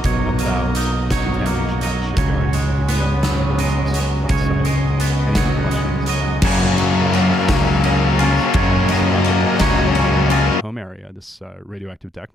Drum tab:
CC |------|------|------|x-----|
RD |------|------|------|-xxxxx|
HH |xxxxxx|xxxxxx|xxxxxx|------|
SD |---o--|---o--|---o--|---o--|
BD |o--o--|o-----|o--o--|o--o--|

CC |------|
RD |xxxxxx|
HH |------|
SD |---o--|
BD |o--o--|